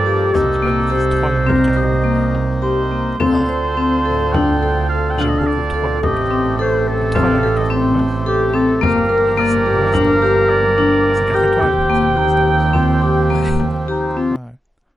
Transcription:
Already playing: G2 F3 A#3 G4 A4 D5
0.06 G4, frame drum
0.33 C2 C3 A#3 D#4 G4 A4, frame drum
0.62 A#3
0.90 G4 C5, frame drum
1.20 frame drum
1.47 C4 A#4, frame drum
1.76 G4 D#5
2.04 A#3, frame drum
2.35 frame drum
2.62 G4 C5
2.91 A#3
3.20 D2 D3 C4 F4 A4 C5, frame drum
3.49 C5
3.77 C4 A4
4.05 A4, frame drum
4.32 D4 G5, frame drum
4.63 A4
4.89 F5
5.10 G5
5.19 D4 F5, frame drum
5.29 D#5
5.38 F5
5.47 D5
5.74 A4, frame drum
6.02 A1 C3 A3 G4 D#5, frame drum
6.31 C4
6.59 A4 C5
6.88 A4, frame drum
7.15 C4 F5, frame drum
7.43 A4
7.57 D#5
7.70 C4 C5, frame drum
7.99 frame drum
8.26 G4 A4
8.54 C4 A4, frame drum
8.76 A4
8.81 G1 F3 A#3 A#4 F5, frame drum
9.09 A#4
9.38 A#3 D5
9.66 G4, frame drum
9.94 D4 F5, frame drum
10.22 G4
10.49 D5, frame drum
10.78 D4, frame drum
11.34 G4 G5
11.61 D#2 F3 C4 G4, frame drum
11.90 A#3
12.17 D#4 G4
12.73 C4 F4, frame drum
13.02 G4
13.30 A#3
13.60 frame drum
13.88 D#4 G4
14.17 C4 F4

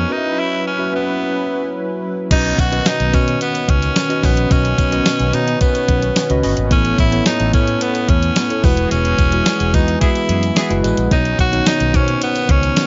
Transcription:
Already playing: B3 C#4 F#4 A#4 C5 C#5 D#5
0.10 F#3 C#4 D#4 E4 F#4 B4 D#5
0.17 E5
0.39 E4
0.67 C#4
0.78 C#4 F#4 B4 E5
0.92 B3 C#4 F#4 B4 E5
2.30 B1 B2 D#3 B3 C#4 D#4 F#4 B4 D#5, kick, closed hi-hat, crash, tambourine
2.45 closed hi-hat
2.58 B1 F#4, kick, closed hi-hat, tambourine
2.71 C#4 F#4 B4 D#5, closed hi-hat
2.86 D#4, snare, closed hi-hat, tambourine
3.00 B1, closed hi-hat
3.13 B2 C#4 F#4 B4 D#5, kick, closed hi-hat, tambourine
3.28 closed hi-hat
3.41 B3, closed hi-hat, tambourine
3.55 closed hi-hat, tambourine
3.69 C#2 C#4, kick, closed hi-hat
3.82 closed hi-hat, tambourine
3.96 snare, closed hi-hat, tambourine
4.09 C#4 F#4 B4 D#5, closed hi-hat
4.23 A#1 B3 C#4 F#4 B4 C#5, kick, open hi-hat, tambourine
4.37 closed hi-hat
4.50 B1 B2 C#4 F#4 B4 D#5, kick, closed hi-hat, tambourine
4.65 closed hi-hat
4.78 B1, kick, closed hi-hat, tambourine
4.91 C#4 F#4 B4 D#5, closed hi-hat, tambourine
5.06 snare, closed hi-hat, tambourine
5.19 B1, closed hi-hat, tambourine
5.33 B2 C#4 D#4 F#4 B4 C#5, closed hi-hat, tambourine
5.48 closed hi-hat
5.61 B3, kick, closed hi-hat, tambourine
5.75 closed hi-hat, tambourine
5.88 B1, kick, closed hi-hat
6.02 closed hi-hat
6.16 snare, closed hi-hat, tambourine
6.30 C#2 C#4 F#4 B4 D#5, closed hi-hat
6.43 G1 C#4 F#4 B4 D#5, open hi-hat, tambourine
6.57 G#1, closed hi-hat
6.71 A1 A2 A3 B3 C#4 E4 A4 C#5, kick, closed hi-hat, tambourine
6.85 closed hi-hat
6.98 A1 E4, kick, closed hi-hat, tambourine
7.12 B3 E4 A4 C#5, closed hi-hat
7.26 D#4, snare, closed hi-hat, tambourine
7.40 A1, closed hi-hat, tambourine
7.53 A2 B3 C#4 E4 A4 C#5, kick, closed hi-hat, tambourine
7.67 closed hi-hat
7.81 B3, closed hi-hat, tambourine
7.95 closed hi-hat, tambourine
8.09 E2 C#4, kick, closed hi-hat
8.23 closed hi-hat
8.36 snare, closed hi-hat, tambourine
8.50 B3 E4 A4 C#5, closed hi-hat
8.63 E1 E3 G#3 B3 E4 F#4 G#4 B4, kick, open hi-hat, tambourine
8.77 closed hi-hat, tambourine
8.91 E1 C#4, closed hi-hat, tambourine
9.05 closed hi-hat
9.19 E1, kick, closed hi-hat, tambourine
9.32 G#3 E4 F#4 G#4, closed hi-hat
9.46 snare, closed hi-hat, tambourine
9.60 E1, closed hi-hat
9.74 E2 G#3 D#4 E4 F#4 B4, kick, closed hi-hat, tambourine
9.88 closed hi-hat
10.01 E3 B3 E4 G#4, kick, closed hi-hat, tambourine
10.15 closed hi-hat, tambourine
10.29 F#2 E3 B3 G#4, closed hi-hat
10.43 closed hi-hat, tambourine
10.56 E3 B3 G#4, snare, closed hi-hat, tambourine
10.70 F#1 G#3 E4 F#4 B4, closed hi-hat
10.83 A1 G#3 E4 F#4 B4, closed hi-hat, tambourine
10.97 A#1, closed hi-hat, tambourine
11.11 B1 B2 D#3 B3 C#4 D#4 F#4 C#5, kick, closed hi-hat, tambourine
11.25 closed hi-hat
11.39 B1 F#4, kick, closed hi-hat, tambourine
11.52 B3 D#4 F#4 C#5, closed hi-hat
11.66 D#4, snare, closed hi-hat, tambourine
11.80 B1, closed hi-hat
11.93 B2 B3 C#4 D#4 F#4 C5, kick, closed hi-hat, tambourine
12.01 C#5
12.08 closed hi-hat
12.22 B3, closed hi-hat, tambourine
12.35 closed hi-hat, tambourine
12.49 C#2 C#4, kick, closed hi-hat
12.63 closed hi-hat, tambourine
12.76 snare, closed hi-hat, tambourine

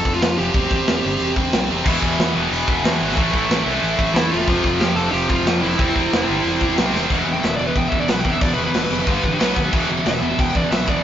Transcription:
Already playing: F2 C3 F3 A4
0.05 F1, kick, open hi-hat
0.14 F4
0.22 F2, snare, open hi-hat
0.38 F1 F2 C3 F3 G4, open hi-hat
0.54 E1 C3 G3 C4, kick, open hi-hat
0.63 snare
0.71 E1, kick, open hi-hat
0.87 E1, snare, open hi-hat
1.03 G1, open hi-hat
1.20 E1, open hi-hat
1.36 E1, kick, open hi-hat
1.52 B1, snare, open hi-hat
1.69 E1 C3 G3 C4, open hi-hat
1.85 E1 E2 B2 E3, kick, crash
2.02 E1, kick, open hi-hat
2.18 E2, snare, open hi-hat
2.33 E1 E2 B2 E3, open hi-hat
2.51 E1, open hi-hat
2.68 E1, kick, open hi-hat
2.83 E2 B2 E3, snare, open hi-hat
3.00 G#1 E2 B2 E3, open hi-hat
3.11 snare
3.16 A1 A2 E3 A3, kick, open hi-hat
3.27 snare
3.34 A1, kick, open hi-hat
3.49 A1, snare, open hi-hat
3.64 C2 A2 E3 A3, open hi-hat
3.82 A1, open hi-hat
3.99 A1, kick, open hi-hat
4.13 E2 A2 E3 A3 E4, snare, open hi-hat
4.31 E1 A2 E3 A3 F4, open hi-hat
4.40 snare
4.47 F1 F2 C3 F3, kick, open hi-hat
4.57 snare
4.64 F1, kick, open hi-hat
4.80 F2 G4, snare, open hi-hat
4.95 F1 F2 C3 F3 A4, open hi-hat
5.12 F1 G4, open hi-hat
5.29 F1 F4, kick, open hi-hat
5.45 F2 C3 F3, snare, open hi-hat
5.62 F1 F2 C3 F3 E4, open hi-hat
5.72 snare
5.79 E1 C3 G3 C4, kick, open hi-hat
5.89 snare
5.96 E1, kick, open hi-hat
6.12 E1, snare, open hi-hat
6.27 G1 C3 G3 C4, open hi-hat
6.44 E1, open hi-hat
6.61 E1, kick, open hi-hat
6.77 B1 C3 G3 C4, snare, open hi-hat
6.93 E1 C3 G3 C4, snare
7.10 E1 E2 B2 E3, kick, crash
7.27 E1 E2 B2, crash
7.33 E2 B2 G5
7.43 E1 E2 B2 E5, snare, crash
7.55 E1 D5, crash
7.60 E2 B2
7.67 E2 B2 B4
7.75 E1 E2 B2 G5, kick, crash
7.88 E1 E2 B2 E5, kick, crash
8.00 E2 B2 D5
8.08 B1 E2 B2 B4, snare, crash
8.20 G5
8.25 E1 E2 B2 E3, kick, crash
8.31 E2 B2 E5
8.41 E1 E2 B2 E3 D5, kick, crash
8.54 E1 B4
8.58 E2 B2, crash
8.64 E2 B2 B4
8.74 E1 E2 B2, snare, crash
8.90 F1 E2 B2, crash
8.99 E2 B2
9.07 G1 G2 D3 G3, kick, crash
9.23 A1 G2 D3, kick, crash
9.32 G2 D3
9.40 B1 B2 F#3 B3, snare, crash
9.56 D#2 B2 F#3, kick, crash
9.64 B2 F#3
9.72 E1 E2 B2 E3, kick, crash
9.89 E1 E2 B2, crash
9.97 E2 B2
10.05 E1 E2 B2 E5, snare, crash
10.21 E1 E2 B2, crash
10.30 E2 B2
10.38 E1 E2 B2 G5, kick, crash
10.55 E1 E2 B2 D5, kick, crash
10.64 E2 B2
10.71 B1 E2 B2 E5, snare, crash
10.86 E1 E2 B2 E3 D5, kick, crash
10.96 E2 B2

